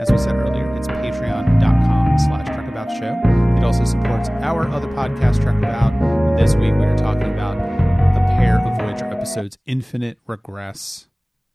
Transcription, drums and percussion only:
0.09 cajon bass
0.49 cajon slap
0.69 cajon slap
0.89 cajon slap
1.07 cajon slap
1.27 cajon slap
1.47 cajon bass
1.67 cajon bass
2.06 cajon bass
2.47 cajon slap
2.85 cajon slap
2.98 cajon slap
3.12 cajon slap
3.25 cajon bass
3.64 cajon slap
3.84 cajon slap
4.05 cajon slap
4.23 cajon slap
4.43 cajon slap
4.63 cajon bass
4.84 cajon slap
5.02 cajon bass
5.22 cajon bass
5.63 cajon slap
5.81 cajon bass
6.01 cajon slap
6.14 cajon slap
6.28 cajon slap
6.41 cajon bass
6.81 cajon slap
7.21 cajon slap
7.39 cajon slap
7.59 cajon slap
7.79 cajon bass
7.99 cajon bass
8.17 cajon slap
8.38 cajon bass
8.79 cajon slap
9.18 cajon slap
9.31 cajon slap

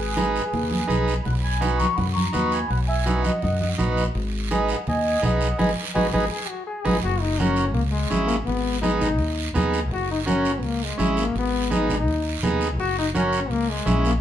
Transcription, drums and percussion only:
0.17 high conga, short guiro
0.36 short guiro
0.53 high conga, low conga, long guiro
0.71 high conga
0.89 high conga, short guiro
1.08 short guiro
1.25 high conga, low conga, long guiro
1.62 high conga, short guiro
1.80 high conga, short guiro
1.98 high conga, low conga, long guiro
2.16 high conga
2.33 high conga, short guiro
2.52 short guiro
2.71 high conga, long guiro
3.06 high conga, short guiro
3.24 high conga, short guiro
3.42 high conga, low conga, long guiro
3.61 high conga
3.79 high conga, low conga, short guiro
3.97 short guiro
4.15 high conga, long guiro
4.51 high conga, short guiro
4.69 short guiro
4.87 high conga, low conga, long guiro
5.23 high conga, low conga, short guiro
5.41 short guiro
5.59 high conga, long guiro
5.95 high conga, long guiro
6.13 high conga, long guiro
6.85 high conga, long guiro
7.03 high conga, long guiro
7.39 high conga, short guiro
7.56 short guiro
7.75 high conga, long guiro
8.11 high conga, short guiro
8.28 short guiro
8.47 high conga, long guiro
8.83 high conga, short guiro
9.01 low conga, short guiro
9.19 high conga, long guiro
9.55 high conga, low conga, short guiro
9.73 short guiro
9.91 high conga, long guiro
10.28 high conga, short guiro
10.45 short guiro
10.63 high conga, long guiro
10.99 high conga, short guiro
11.17 short guiro
11.35 high conga, long guiro
11.71 high conga, short guiro
11.89 low conga, short guiro
12.07 high conga, long guiro
12.43 high conga, low conga, short guiro
12.61 short guiro
12.79 high conga, long guiro
13.14 high conga, short guiro
13.33 short guiro
13.51 high conga, long guiro
13.86 high conga, short guiro
14.05 short guiro

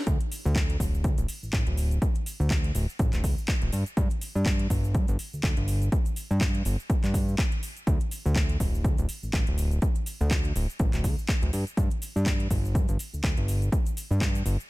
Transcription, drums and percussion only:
0.07 kick, closed hi-hat, shaker
0.21 closed hi-hat
0.32 open hi-hat, shaker
0.46 shaker
0.56 kick, clap, closed hi-hat, shaker
0.70 closed hi-hat
0.80 kick, open hi-hat, shaker
0.95 shaker
1.04 kick, closed hi-hat, shaker
1.18 closed hi-hat, shaker
1.28 open hi-hat, shaker
1.43 shaker
1.53 kick, clap, closed hi-hat, shaker
1.67 closed hi-hat
1.77 open hi-hat, shaker
1.91 closed hi-hat, shaker
2.02 kick, closed hi-hat, shaker
2.16 closed hi-hat
2.26 open hi-hat, shaker
2.41 shaker
2.50 kick, clap, closed hi-hat, shaker
2.64 closed hi-hat
2.75 open hi-hat, shaker
2.90 shaker
2.99 kick, closed hi-hat, shaker
3.13 clap, closed hi-hat, shaker
3.24 kick, open hi-hat, shaker
3.38 shaker
3.48 kick, clap, closed hi-hat, shaker
3.62 closed hi-hat
3.72 open hi-hat, shaker
3.86 closed hi-hat, shaker
3.97 kick, closed hi-hat, shaker
4.11 closed hi-hat
4.21 open hi-hat, shaker
4.36 shaker
4.46 kick, clap, closed hi-hat, shaker
4.59 closed hi-hat
4.70 kick, open hi-hat, shaker
4.84 shaker
4.95 kick, closed hi-hat, shaker
5.08 closed hi-hat, shaker
5.19 open hi-hat, shaker
5.33 shaker
5.43 kick, clap, closed hi-hat, shaker
5.57 closed hi-hat
5.68 open hi-hat, shaker
5.82 closed hi-hat, shaker
5.92 kick, closed hi-hat, shaker
6.06 closed hi-hat, shaker
6.16 open hi-hat, shaker
6.31 shaker
6.41 kick, clap, closed hi-hat, shaker
6.55 closed hi-hat
6.65 open hi-hat, shaker
6.80 shaker
6.90 kick, closed hi-hat, shaker
7.04 clap, closed hi-hat, shaker
7.14 kick, open hi-hat, shaker
7.28 shaker
7.38 kick, clap, closed hi-hat, shaker
7.52 closed hi-hat
7.63 open hi-hat, shaker
7.77 closed hi-hat, shaker
7.87 kick, closed hi-hat, shaker
8.01 closed hi-hat
8.11 open hi-hat, shaker
8.26 shaker
8.36 kick, clap, closed hi-hat, shaker
8.49 closed hi-hat
8.60 kick, open hi-hat, shaker
8.75 shaker
8.84 kick, closed hi-hat, shaker
8.98 closed hi-hat, shaker
9.09 open hi-hat, shaker
9.23 shaker
9.33 kick, clap, closed hi-hat, shaker
9.47 closed hi-hat
9.58 open hi-hat, shaker
9.71 closed hi-hat, shaker
9.82 kick, closed hi-hat, shaker
9.96 closed hi-hat
10.06 open hi-hat, shaker
10.21 shaker
10.31 kick, clap, closed hi-hat, shaker
10.45 closed hi-hat
10.56 open hi-hat, shaker
10.70 shaker
10.79 kick, closed hi-hat, shaker
10.93 clap, closed hi-hat, shaker
11.04 kick, open hi-hat, shaker
11.19 shaker
11.29 kick, clap, closed hi-hat, shaker
11.43 closed hi-hat
11.53 open hi-hat, shaker
11.67 closed hi-hat, shaker
11.77 kick, closed hi-hat, shaker
11.91 closed hi-hat
12.02 open hi-hat, shaker
12.16 shaker
12.26 kick, clap, closed hi-hat, shaker
12.40 closed hi-hat
12.50 kick, open hi-hat, shaker
12.65 shaker
12.75 kick, closed hi-hat, shaker
12.89 closed hi-hat, shaker
12.99 open hi-hat, shaker
13.14 shaker
13.24 kick, clap, closed hi-hat, shaker
13.38 closed hi-hat
13.48 open hi-hat, shaker
13.62 closed hi-hat, shaker
13.72 kick, closed hi-hat, shaker
13.87 closed hi-hat, shaker
13.97 open hi-hat, shaker
14.12 shaker
14.21 kick, clap, closed hi-hat, shaker
14.35 closed hi-hat, shaker
14.46 open hi-hat, shaker
14.60 shaker

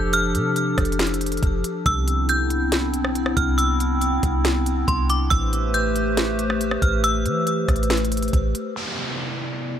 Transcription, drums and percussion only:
0.13 closed hi-hat
0.35 closed hi-hat
0.56 closed hi-hat
0.78 kick, cross-stick, closed hi-hat
0.85 closed hi-hat
0.92 closed hi-hat
0.99 snare, closed hi-hat
1.07 closed hi-hat
1.14 closed hi-hat
1.21 closed hi-hat
1.26 closed hi-hat
1.32 closed hi-hat
1.37 closed hi-hat
1.43 kick, closed hi-hat
1.64 closed hi-hat
1.86 kick, closed hi-hat
2.08 closed hi-hat
2.29 closed hi-hat
2.50 closed hi-hat
2.72 snare, closed hi-hat
2.94 closed hi-hat
3.05 cross-stick
3.15 closed hi-hat
3.26 cross-stick
3.37 kick, closed hi-hat
3.58 closed hi-hat
3.80 closed hi-hat
4.02 closed hi-hat
4.23 kick, closed hi-hat
4.45 snare, closed hi-hat
4.66 closed hi-hat
4.88 kick, closed hi-hat
5.10 closed hi-hat
5.31 kick, closed hi-hat
5.53 closed hi-hat
5.74 closed hi-hat
5.96 closed hi-hat
6.17 snare, closed hi-hat
6.39 closed hi-hat
6.50 cross-stick
6.61 closed hi-hat
6.71 cross-stick
6.82 kick, closed hi-hat
7.04 closed hi-hat
7.26 closed hi-hat
7.47 closed hi-hat
7.68 kick, cross-stick, closed hi-hat
7.76 closed hi-hat
7.83 closed hi-hat
7.90 snare, closed hi-hat
7.97 closed hi-hat
8.05 closed hi-hat
8.12 closed hi-hat
8.17 closed hi-hat
8.22 closed hi-hat
8.28 closed hi-hat
8.33 kick, closed hi-hat
8.55 closed hi-hat

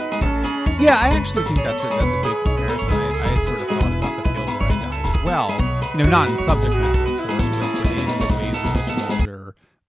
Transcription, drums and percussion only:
0.12 cross-stick, low agogo
0.21 kick, maracas
0.42 cross-stick, closed hi-hat, low agogo, maracas
0.65 kick, maracas
0.88 cross-stick, closed hi-hat, low agogo, maracas
1.11 kick, cross-stick, low agogo, maracas
1.33 closed hi-hat, maracas
1.46 cross-stick, low agogo
1.56 kick, maracas
1.77 closed hi-hat, maracas
1.90 cross-stick, low agogo
2.00 kick, maracas
2.23 cross-stick, closed hi-hat, low agogo, maracas
2.46 kick, maracas
2.68 cross-stick, closed hi-hat, low agogo, maracas
2.90 kick, cross-stick, low agogo, maracas
3.13 closed hi-hat, maracas
3.25 cross-stick, low agogo
3.36 kick, maracas
3.58 closed hi-hat, maracas
3.70 cross-stick, low agogo
3.80 kick, maracas
4.02 cross-stick, closed hi-hat, low agogo, maracas
4.25 kick, maracas
4.48 cross-stick, closed hi-hat, low agogo, maracas
4.69 kick, cross-stick, low agogo, maracas
4.91 closed hi-hat, maracas
5.04 cross-stick, low agogo
5.14 kick, maracas
5.37 closed hi-hat, maracas
5.49 cross-stick, low agogo
5.59 kick, maracas
5.82 cross-stick, closed hi-hat, low agogo, maracas
6.04 kick, maracas
6.26 cross-stick, closed hi-hat, low agogo, maracas
6.49 kick, cross-stick, low agogo, maracas
6.71 closed hi-hat, maracas
6.83 cross-stick, low agogo
6.94 kick, maracas
7.17 closed hi-hat, maracas
7.29 cross-stick, low agogo
7.39 kick, snare, maracas
7.51 snare
7.62 snare, low agogo, maracas
7.74 snare
7.84 kick, snare, maracas
7.97 snare
8.07 snare, low agogo, maracas
8.19 snare
8.30 kick, snare, low agogo, maracas
8.42 snare
8.51 snare, maracas
8.64 snare, low agogo
8.75 kick, snare, maracas
8.87 snare
8.96 snare, maracas
9.09 snare, low agogo
9.18 kick, maracas

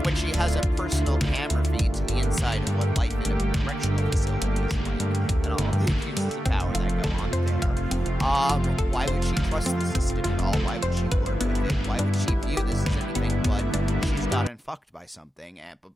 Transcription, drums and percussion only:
0.05 kick, snare, closed hi-hat
0.19 closed hi-hat
0.34 closed hi-hat
0.48 closed hi-hat
0.63 kick, closed hi-hat
0.77 closed hi-hat
0.92 snare, closed hi-hat
1.06 closed hi-hat
1.21 kick, snare, closed hi-hat
1.35 closed hi-hat
1.50 closed hi-hat
1.65 closed hi-hat
1.79 kick, closed hi-hat
1.94 closed hi-hat
2.08 closed hi-hat
2.23 closed hi-hat
2.38 kick, snare, closed hi-hat
2.52 closed hi-hat
2.67 closed hi-hat
2.81 closed hi-hat
2.96 kick, closed hi-hat
3.11 closed hi-hat
3.25 closed hi-hat
3.40 closed hi-hat
3.54 kick, snare, closed hi-hat
3.69 closed hi-hat
3.83 closed hi-hat
3.98 closed hi-hat
4.12 kick, closed hi-hat
4.27 closed hi-hat
4.42 closed hi-hat
4.56 closed hi-hat
4.71 kick, snare, closed hi-hat
4.85 closed hi-hat
5.00 closed hi-hat
5.15 closed hi-hat
5.29 kick, closed hi-hat
5.44 closed hi-hat
5.58 snare, closed hi-hat
5.73 closed hi-hat
5.87 kick, snare, closed hi-hat
6.02 closed hi-hat
6.17 closed hi-hat
6.31 closed hi-hat
6.46 kick, closed hi-hat
6.60 closed hi-hat
6.75 closed hi-hat
6.89 closed hi-hat
7.04 kick, snare, closed hi-hat
7.18 closed hi-hat
7.33 closed hi-hat
7.48 closed hi-hat
7.62 kick, closed hi-hat
7.77 closed hi-hat
7.91 closed hi-hat
8.06 closed hi-hat
8.20 kick, snare, closed hi-hat
8.35 closed hi-hat
8.49 closed hi-hat
8.64 closed hi-hat
8.78 kick, closed hi-hat
8.93 closed hi-hat
9.08 closed hi-hat
9.22 closed hi-hat
9.37 kick, snare, closed hi-hat
9.51 closed hi-hat
9.66 closed hi-hat
9.81 closed hi-hat
9.95 kick, closed hi-hat
10.10 closed hi-hat
10.24 snare, closed hi-hat
10.39 closed hi-hat
10.53 kick, snare, closed hi-hat
10.68 closed hi-hat
10.82 closed hi-hat
10.97 closed hi-hat
11.12 kick, closed hi-hat
11.26 closed hi-hat
11.41 closed hi-hat
11.55 closed hi-hat
11.70 kick, snare, closed hi-hat
11.84 closed hi-hat
11.99 closed hi-hat
12.14 closed hi-hat
12.28 kick, closed hi-hat
12.43 closed hi-hat
12.57 closed hi-hat
12.72 closed hi-hat
12.86 kick, snare, closed hi-hat
13.01 closed hi-hat
13.15 closed hi-hat
13.30 closed hi-hat
13.44 kick, closed hi-hat
13.59 closed hi-hat
13.74 closed hi-hat
13.88 closed hi-hat
14.03 kick, snare, closed hi-hat
14.17 closed hi-hat
14.32 closed hi-hat

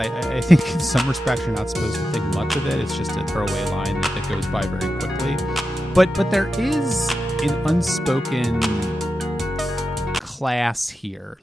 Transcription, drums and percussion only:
0.04 closed hi-hat
0.22 closed hi-hat
0.42 closed hi-hat
0.61 closed hi-hat
0.80 closed hi-hat
0.99 clap, closed hi-hat
1.18 closed hi-hat
1.27 cross-stick, closed hi-hat
1.37 closed hi-hat
1.57 closed hi-hat
1.75 closed hi-hat, crash
1.95 closed hi-hat
2.14 closed hi-hat
2.33 closed hi-hat
2.51 clap, closed hi-hat
2.71 closed hi-hat
2.89 closed hi-hat
3.09 closed hi-hat
3.28 closed hi-hat
3.48 open hi-hat
3.67 closed hi-hat
3.85 closed hi-hat
4.04 clap, closed hi-hat
4.24 closed hi-hat
4.33 cross-stick
4.42 closed hi-hat
4.62 closed hi-hat
4.81 closed hi-hat
5.01 closed hi-hat
5.20 closed hi-hat
5.38 closed hi-hat
5.57 clap, closed hi-hat
5.77 closed hi-hat
5.95 closed hi-hat
6.15 closed hi-hat
6.34 closed hi-hat
6.53 closed hi-hat
6.72 closed hi-hat
6.91 closed hi-hat
7.10 clap, closed hi-hat
7.29 closed hi-hat
7.39 cross-stick, closed hi-hat
7.48 closed hi-hat
7.68 closed hi-hat
7.87 closed hi-hat
8.06 closed hi-hat
8.25 closed hi-hat
8.44 closed hi-hat
8.63 clap, closed hi-hat
8.82 closed hi-hat
9.01 closed hi-hat
9.21 closed hi-hat
9.40 closed hi-hat
9.59 open hi-hat
9.78 closed hi-hat
9.97 closed hi-hat
10.16 clap, closed hi-hat

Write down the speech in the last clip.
I- I, I think in some respects you're not supposed to think much of it. It's just a throwaway line that, that goes by very quickly. But but there is an unspoken class here.